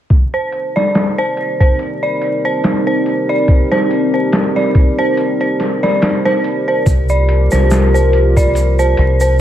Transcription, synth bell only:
0.34 0.52 C5 medium
0.76 0.94 D5 medium
1.18 1.58 C5 medium
1.60 1.79 C5 medium
2.03 2.21 D5 medium
2.45 2.85 C5 medium
2.87 3.05 C5 medium
3.29 3.47 D5 medium
3.72 4.12 C5 medium
4.14 4.32 C5 medium
4.56 4.74 D5 medium
4.99 5.39 C5 medium
5.41 5.59 C5 medium
5.83 6.01 D5 medium
6.25 6.65 C5 medium
6.68 6.86 C5 medium
7.10 7.28 D5 medium
7.52 7.92 C5 medium
7.94 8.12 C5 medium
8.37 8.55 D5 medium
8.79 9.19 C5 medium
9.21 9.39 C5 medium

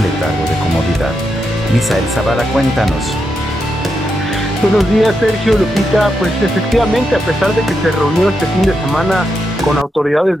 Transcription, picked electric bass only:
0.00 0.38 G1 loud
0.48 0.67 G1 loud
0.72 0.91 A1 loud
0.95 1.15 A1 loud
1.20 1.39 A1 medium
1.45 1.83 A1 medium
1.92 2.30 C2 loud
2.41 2.60 C2 loud
2.65 2.84 C2 loud
2.88 3.07 D1 loud
3.13 3.32 D1 loud
3.37 3.56 D1 loud
3.61 3.80 D1 medium
3.85 4.23 G1 loud
4.33 4.52 G#1 loud
4.57 4.76 A1 medium
4.81 5.00 A1 loud
5.05 5.24 A1 medium
5.29 5.67 A1 loud
5.77 6.15 C2 medium
6.24 6.43 C2 loud
6.49 6.68 A2 medium
6.72 6.91 D1 medium
6.97 7.16 D1 medium
7.20 7.39 D1 loud
7.44 7.70 A1 medium
7.69 8.07 G1 loud
8.16 8.35 G1 loud
8.40 8.59 A1 medium
8.64 8.83 A1 medium
8.88 9.07 A1 medium
9.12 9.50 A1 medium
9.60 9.81 C2 loud

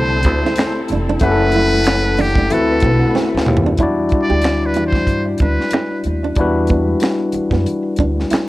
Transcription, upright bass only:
0.00 0.26 C2 medium
0.26 0.41 D2 medium
0.91 1.18 F1 medium
1.22 2.46 F#1 medium
2.51 2.79 D2 medium
2.83 2.99 B1 loud
3.35 3.48 D2 medium
3.48 3.75 D#2 medium
3.79 4.07 E2 medium
4.30 4.77 D2 medium
4.77 5.08 E2 medium
5.08 5.36 G2 medium
5.41 5.57 D2 medium
6.06 6.33 D#2 medium
6.37 6.94 E2 medium
7.35 muted upright bass stroke soft
7.52 7.64 F#2 medium
8.00 8.27 D2 medium
8.32 muted upright bass stroke soft

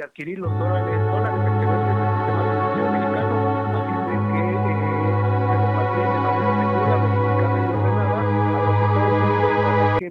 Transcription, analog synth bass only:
0.45 0.73 G#2 medium
0.91 1.19 G#2 soft
1.37 1.65 G#2 soft
1.83 2.10 G#2 medium
2.28 2.56 G#2 soft
2.74 3.02 G#3 soft
3.20 3.47 G#2 medium
3.66 3.94 G#2 soft
4.12 4.40 G#2 medium
4.58 4.85 G#2 soft
5.04 5.31 G#2 soft
5.50 5.77 G#2 medium
5.95 6.22 G#2 soft
6.40 6.67 G#3 soft
6.85 7.12 G#2 medium
7.30 7.57 G#2 soft
7.75 8.02 G#2 medium
8.20 8.48 G#2 soft
8.66 8.93 G#2 soft
9.12 9.39 G#2 medium
9.57 9.85 G#2 medium

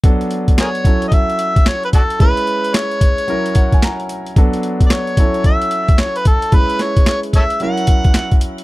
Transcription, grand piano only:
0.04 0.83 F#3 medium
0.04 0.85 B3 medium
0.04 0.85 D4 medium
0.04 0.85 A4 medium
0.84 2.17 F#3 medium
0.84 2.17 C#4 medium
0.84 2.18 E4 medium
0.84 2.18 A4 medium
2.19 3.26 G#3 medium
2.19 3.26 C#4 medium
2.19 3.27 E4 medium
2.19 3.27 B4 medium
3.27 4.34 F#3 medium
3.27 4.34 C#4 medium
3.27 4.35 E4 medium
3.27 4.35 A#4 medium
3.56 3.72 F#5 medium
3.74 3.82 G#5 medium
3.84 4.33 A#5 medium
4.37 5.16 F#3 medium
4.37 5.18 B3 medium
4.37 5.18 D4 medium
4.37 5.18 A4 medium
5.17 6.50 F#3 medium
5.17 6.50 C#4 medium
5.17 6.51 E4 medium
5.17 6.51 A4 medium
6.52 7.58 G#3 medium
6.52 7.58 C#4 medium
6.52 7.59 E4 medium
6.52 7.59 B4 medium
7.60 8.64 F#3 medium
7.60 8.64 C#4 medium
7.60 8.64 E4 medium
7.60 8.64 A#4 medium

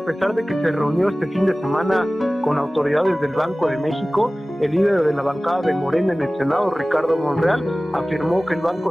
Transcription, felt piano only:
0.00 0.19 A#3 medium
0.00 0.49 F#4 medium
0.00 0.51 C#5 medium
0.21 0.49 A#3 medium
0.49 1.63 D3 medium
0.49 1.33 D5 medium
0.79 1.90 A3 medium
1.06 1.34 F#4 medium
1.35 1.61 F#4 medium
1.35 2.20 D5 medium
1.63 2.20 F#4 medium
1.63 1.93 G#4 medium
1.91 2.20 A3 medium
1.91 2.21 A4 medium
2.20 3.33 B3 medium
2.20 2.75 C#5 loud
2.47 3.60 D#4 medium
2.77 3.04 C#5 medium
3.05 3.33 C#5 medium
3.05 3.90 B5 medium
3.33 3.63 B4 medium
3.33 3.91 C#5 medium
3.61 3.90 D#4 medium
3.61 3.91 D#5 medium
3.90 5.05 C#3 medium
3.90 5.31 F5 medium
4.19 5.33 G#3 medium
4.49 5.04 F4 medium
4.76 5.64 C#5 medium
5.06 5.64 F4 medium
5.35 5.64 G#3 medium
5.63 6.79 F#3 medium
5.63 5.90 F#5 medium
5.92 7.06 E4 medium
5.92 6.19 D#5 medium
6.21 6.77 G#4 medium
6.21 6.51 C#5 medium
6.50 6.77 B4 medium
6.50 7.36 F#5 medium
6.79 7.36 G#4 medium
6.79 7.05 C#5 medium
7.08 7.36 E4 medium
7.08 7.38 B4 medium
7.36 8.50 D#2 medium
7.36 7.42 G#4 medium
7.59 7.65 B4 medium
7.65 8.75 F#3 medium
7.65 7.92 A#4 medium
7.94 8.48 D#4 medium
7.94 8.20 B4 medium
8.22 8.89 B4 medium
8.49 8.89 D#4 medium
8.77 8.89 F#3 medium

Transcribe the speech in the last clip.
pesar de que se reunió este fin de semana con autoridades del Banco de México, el líder de la bancada de Morena en el Senado, Ricardo Monreal, afirmó que el Banco